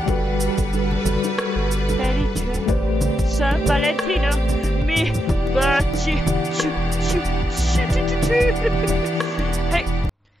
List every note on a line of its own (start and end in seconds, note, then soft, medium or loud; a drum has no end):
0.00 2.64 D4 medium
0.00 2.64 F#5 medium
0.06 0.49 G1 medium
0.06 1.01 G3 medium
0.06 2.66 G3 medium
0.06 1.02 F#4 medium
0.06 2.66 A4 medium
0.06 1.02 A4 medium
0.06 2.66 B4 medium
0.06 1.03 B4 loud
0.06 kick loud
0.06 high bongo medium
0.06 high conga medium
0.06 shaker soft
0.40 shaker medium
0.58 0.98 G1 medium
0.58 kick loud
0.58 shaker soft
0.73 high bongo soft
0.73 shaker soft
0.91 high conga medium
1.04 1.18 G1 loud
1.04 2.64 G3 medium
1.04 2.65 F#4 medium
1.04 2.65 A4 medium
1.04 2.66 B4 medium
1.04 low conga medium
1.04 shaker medium
1.24 high bongo medium
1.24 shaker soft
1.38 cross-stick medium
1.38 shaker soft
1.56 1.96 G1 medium
1.71 shaker medium
1.89 high bongo soft
1.89 high conga medium
1.89 shaker soft
2.03 2.27 G1 medium
2.03 shaker soft
2.21 kick medium
2.35 2.59 D1 medium
2.35 high bongo medium
2.35 low conga medium
2.35 shaker medium
2.54 low conga medium
2.54 shaker soft
2.66 3.10 A1 medium
2.66 3.62 A3 medium
2.66 5.27 A3 medium
2.66 5.26 C4 medium
2.66 3.62 G4 medium
2.66 5.26 G4 medium
2.66 3.63 B4 medium
2.66 3.63 C5 medium
2.66 3.63 D5 medium
2.66 kick loud
2.66 high conga medium
2.66 shaker soft
3.01 high bongo soft
3.01 low conga medium
3.01 shaker medium
3.19 3.59 A1 medium
3.19 kick loud
3.19 shaker soft
3.34 shaker soft
3.51 high bongo medium
3.51 high conga medium
3.64 3.78 A1 medium
3.64 5.25 A3 medium
3.64 5.25 G4 medium
3.64 5.26 B4 medium
3.64 5.26 C5 medium
3.64 5.27 D5 medium
3.64 low conga medium
3.64 shaker medium
3.84 shaker soft
3.99 cross-stick medium
3.99 shaker soft
4.15 4.56 A1 medium
4.15 high bongo soft
4.32 shaker medium
4.49 high conga medium
4.49 shaker soft
4.63 4.87 G1 medium
4.63 high bongo medium
4.63 shaker soft
4.82 kick medium
4.96 5.20 A2 loud
4.96 low conga medium
4.96 shaker medium
5.14 low conga medium
5.14 shaker soft
5.27 5.71 E1 medium
5.27 6.23 E3 medium
5.27 10.09 E3 medium
5.27 10.09 B3 medium
5.27 10.09 D4 medium
5.27 6.23 E4 medium
5.27 6.24 G4 medium
5.27 10.09 G4 medium
5.27 6.24 D5 loud
5.27 10.09 F#5 medium
5.27 kick loud
5.27 high conga medium
5.27 shaker soft
5.47 high bongo soft
5.62 shaker medium
5.79 6.20 E1 medium
5.79 kick loud
5.79 shaker soft
5.94 high bongo medium
5.94 shaker soft
6.12 high conga medium
6.25 6.39 E1 loud
6.25 7.86 E3 medium
6.25 7.86 E4 medium
6.25 7.87 G4 medium
6.25 7.87 D5 medium
6.25 low conga medium
6.25 shaker medium
6.45 shaker soft
6.60 cross-stick medium
6.60 high bongo soft
6.60 shaker soft
6.77 7.17 E1 medium
6.92 shaker medium
7.09 high bongo medium
7.09 high conga medium
7.09 shaker soft
7.25 7.48 E1 medium
7.25 shaker soft
7.42 kick medium
7.57 7.81 B1 medium
7.57 low conga medium
7.57 shaker medium
7.75 high bongo soft
7.75 low conga medium
7.75 shaker soft
7.88 8.32 E1 medium
7.88 8.83 E3 loud
7.88 8.84 E4 medium
7.88 8.85 G4 medium
7.88 8.85 D5 loud
7.88 kick loud
7.88 high conga medium
7.88 shaker soft
8.22 high bongo medium
8.22 low conga medium
8.22 shaker medium
8.40 8.81 E1 medium
8.40 kick loud
8.40 shaker soft
8.56 shaker soft
8.73 high conga medium
8.87 9.00 E1 loud
8.87 10.09 E3 medium
8.87 10.09 E4 medium
8.87 10.09 G4 medium
8.87 10.09 D5 medium
8.87 high bongo medium
8.87 low conga medium
8.87 shaker medium
9.06 shaker soft
9.20 cross-stick medium
9.20 shaker soft
9.38 9.78 E1 medium
9.38 high bongo medium
9.53 shaker medium
9.71 high conga medium
9.71 shaker soft
9.86 10.09 E1 medium
9.86 shaker soft
10.04 kick medium
10.04 high bongo soft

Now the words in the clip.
フェリチェ・サン・バレンティーノ、ミ・バーチ。チュ、チュ、チュ、チュ、チュ、チュ。はい。